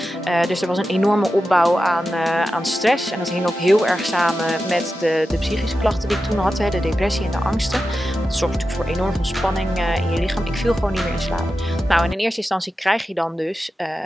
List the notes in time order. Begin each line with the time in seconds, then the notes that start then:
Already playing: E3 G3 C4 D4 E4 B4, riser
0.03 C4 G4 B4 D5 E5, snare, closed hi-hat
0.13 G3 C4 D4 E4 B4 E5
0.23 C4 G4 B4 D5 E5, closed hi-hat
0.43 G3 C4 D4 E4 G4 A#4 C5 D5 E5, snare, closed hi-hat
0.64 closed hi-hat
0.74 G3 C4 D4 E4 G4 A#4 D5 E5
0.84 C4 G4 A#4 D5 A5, snare, closed hi-hat
0.95 E5
1.04 G3 C4 D4 E4 G4 A#4 D5 A5, closed hi-hat
1.24 G3 C4 D4 E4 G4 A#4 D5 E5, snare, closed hi-hat
1.35 C4 G4 A#4 D5 A5
1.45 C5, closed hi-hat
1.55 G3 C4 D4 E4 G4 A#4 D5 E5
1.65 C4 G4 A#4 D5 E5, snare, closed hi-hat
1.75 G3 C4 D4 E4 A#4 E5
1.86 C4 G4 A#4 D5 E5, closed hi-hat
2.05 F3 G3 C4 E4 F4 A4 C5 E5 G5 A5, snare, closed hi-hat
2.26 snare, closed hi-hat
2.36 G3 C4 E4 F4 A4 C5 E5 G5 A5
2.46 F4 C5 E5 G5 A5, snare, closed hi-hat
2.57 G5
2.66 G3 C4 E4 F4 A4 C5 E5 G5 A5, snare, closed hi-hat
2.86 G3 C4 E4 F4 A4 C5 E5 F5 G5 A5, snare, closed hi-hat
2.98 F4 C5 E5 G5 A5
3.07 E5, snare, closed hi-hat
3.17 G3 C4 E4 F4 A4 C5 E5 G5 A5
3.27 F4 C5 E5 G5 A5, snare, closed hi-hat
3.37 G3 C4 E4 F4 A4 G5
3.48 F4 C5 E5 G5 A5, snare, closed hi-hat
3.67 G3 B3 D4 E4 B4 D5 E5 G5 B5 D6, snare, closed hi-hat
3.79 snare
3.88 snare, closed hi-hat
3.98 G3 B3 D4 E4 B4 E5 G5 B5 D6, snare
4.08 E4 E5 G5 B5 D6, snare, closed hi-hat
4.19 E5, snare
4.28 G3 B3 D4 E4 B4 E5 G5 B5 D6, snare, closed hi-hat
4.39 snare
4.48 G3 B3 D4 E4 B4 E5 G5 B5 D6, snare, closed hi-hat
4.60 E4 E5 G5 B5 D6, snare
4.69 E4 D5 E5 G5 B5 D6, snare, closed hi-hat
4.79 G3 B3 D4 E4 B4 E5 G5 B5 D6, snare
5.30 C2 D3 B3 C4 G4 B4 D5 E5, kick, closed hi-hat, crash, sub drop
5.41 C4
5.50 D4, closed hi-hat
5.61 C2 C4 E4 G4 B4 D5 E5
5.71 C2 B3 C4 G4 B4 D5 A5, closed hi-hat
5.81 C4 E5
5.91 C2 C4 D4 G4 B4 D5 A5, kick, closed hi-hat
6.02 E4
6.11 C2 B3 C4 G4 B4 D5 E5, clap, closed hi-hat
6.22 C2 C4 G4 B4 D5 A5
6.32 D4 D5, closed hi-hat
6.42 C2 C4 E4 G4 B4 D5 E5
6.52 C2 B3 C4 G4 B4 D5 E5, closed hi-hat
6.62 C4 E5
6.72 C2 C4 D4 G4 B4 D5 E5, closed hi-hat
6.83 E4
6.92 C2 C3 G3 A#3 C4 G4 A#4 C5 E5, kick, closed hi-hat
7.03 C4
7.13 E4, closed hi-hat
7.23 C2 C4 G4 A#4 D5 E5
7.33 C2 A#3 C4 G4 A#4 D5 A5, closed hi-hat
7.44 C4 E5
7.53 C2 C4 E4 G4 A#4 D5 A5, kick, closed hi-hat
7.64 G4
7.73 C2 A#3 C4 G4 A#4 D5 E5, clap, closed hi-hat
7.84 C2 C4 G4 A#4 D5 A5
7.94 E4 C5, closed hi-hat
8.04 C2 C4 G4 A#4 D5 E5
8.14 C2 A#3 C4 G4 A#4 D5 E5, closed hi-hat
8.25 E5, kick
8.34 C2 C4 E4 G4 A#4 D5 E5, closed hi-hat
8.45 G4
8.54 F1 C3 F3 A3 F4 C5 E5 A5, kick, closed hi-hat
8.65 C4
8.75 E4, closed hi-hat
8.85 F1 F4 C5 E5 G5 A5
8.95 F1 A3 F4 C5 E5 G5 A5, closed hi-hat
9.06 C4 G5
9.15 F1 E4 A5, kick, closed hi-hat
9.26 F4
9.36 F1 A3 F4 C5 E5 F5 G5 A5, clap, closed hi-hat
9.46 F1 C4 F4 C5 E5 G5 A5
9.56 E4 E5, closed hi-hat
9.66 F1 F4 C5 E5 G5 A5
9.76 F1 A3 F4 C5 E5 G5 A5, closed hi-hat
9.87 C4 G5
9.96 F2 E4 F4 C5 E5 G5 A5, closed hi-hat
10.07 F4
10.17 E1 D3 G3 B3 E4 D5 E5 G5 D6, kick, closed hi-hat
10.27 D4
10.37 E4, closed hi-hat
10.48 E1 E4 G4 E5 G5 B5 D6
10.57 E1 B3 E4 E5 G5 B5 D6, closed hi-hat
10.68 D4 E5
10.77 E1 E4 E5, kick, closed hi-hat
10.88 G4
10.98 E1 B3 E4 E5 G5 B5 D6, clap, closed hi-hat
11.09 E1 D4 E4 E5 G5 B5 D6
11.18 E4 D5, closed hi-hat
11.29 E1 E4 G4 E5 G5 B5 D6
11.38 E2 B3 E4 E5 G5 B5 D6, closed hi-hat
11.49 B4, kick
11.59 E2 E4 E5 G5 B5 D6, closed hi-hat
11.69 G4
11.79 C2 C3 E3 B3 C4 D4 G4 B4 D5 E5, kick, closed hi-hat
11.90 C4
11.99 D4, closed hi-hat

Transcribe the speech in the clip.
Eh, dus er was een enorme opbouw aan, eh, aan stress. En dat hing ook heel erg samen met de, de psychische klachten die ik toen had. Hè, de depressie en de angsten. Dat zorgt natuurlijk voor enorm veel spanning eh, in je lichaam. Ik viel gewoon niet meer in slaap. Nou, en in eerste instantie krijg je dan dus